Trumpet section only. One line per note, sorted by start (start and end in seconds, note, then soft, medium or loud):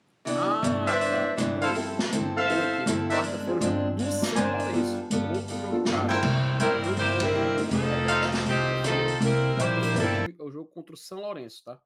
0.87 1.35 D4 medium
0.87 1.35 B4 medium
0.87 1.36 C5 medium
0.87 1.36 E5 medium
1.62 1.71 E4 medium
1.62 1.71 A4 medium
1.62 1.71 C5 medium
1.62 1.71 F5 medium
2.36 2.85 A4 medium
2.36 2.85 C5 medium
2.36 2.85 E5 medium
2.36 2.85 F5 medium
3.11 3.20 D4 medium
3.11 3.20 A#4 medium
3.11 3.20 C5 medium
3.11 3.20 E5 medium
4.36 4.74 D4 medium
4.36 4.74 A#4 medium
4.36 4.73 C5 medium
4.36 4.73 G#5 medium
6.09 6.57 E4 medium
6.09 6.57 A#4 medium
6.09 6.57 C5 medium
6.09 6.57 G5 medium
6.60 6.76 E4 medium
6.60 6.76 A#4 medium
6.60 6.76 C5 medium
6.60 6.76 G5 medium
8.09 8.25 D#4 medium
8.09 8.25 A4 medium
8.09 8.25 C5 medium
8.09 8.25 F5 medium